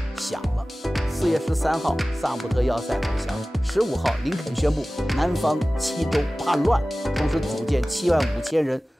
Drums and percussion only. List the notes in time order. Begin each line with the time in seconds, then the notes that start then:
0.18 finger snap, open hi-hat
0.33 closed hi-hat
0.44 kick, closed hi-hat
0.70 open hi-hat
0.85 closed hi-hat
0.96 kick, clap, closed hi-hat
1.22 open hi-hat
1.36 closed hi-hat
1.48 kick, closed hi-hat
1.74 open hi-hat
1.88 closed hi-hat
1.99 kick, clap, closed hi-hat
2.26 open hi-hat
2.40 finger snap, closed hi-hat
2.51 kick, closed hi-hat
2.78 open hi-hat
2.92 closed hi-hat
3.03 kick, clap, closed hi-hat
3.18 clap
3.29 finger snap, open hi-hat
3.44 closed hi-hat
3.55 kick, closed hi-hat
3.69 finger snap
3.81 open hi-hat
3.95 closed hi-hat
4.06 kick, clap, closed hi-hat
4.32 finger snap, open hi-hat, high tom
4.47 closed hi-hat, mid tom
4.58 kick, closed hi-hat, crash
4.84 open hi-hat
4.98 closed hi-hat
5.10 kick, clap, closed hi-hat
5.36 open hi-hat
5.50 closed hi-hat
5.61 kick, closed hi-hat
5.88 open hi-hat
6.02 closed hi-hat
6.13 kick, clap, closed hi-hat
6.39 open hi-hat
6.54 finger snap, closed hi-hat
6.65 kick, closed hi-hat
6.91 open hi-hat
7.05 closed hi-hat
7.17 kick, clap, closed hi-hat
7.32 clap
7.43 open hi-hat
7.58 closed hi-hat
7.68 kick, closed hi-hat
7.83 finger snap
7.95 open hi-hat
8.09 closed hi-hat
8.20 kick, clap, closed hi-hat
8.47 finger snap, open hi-hat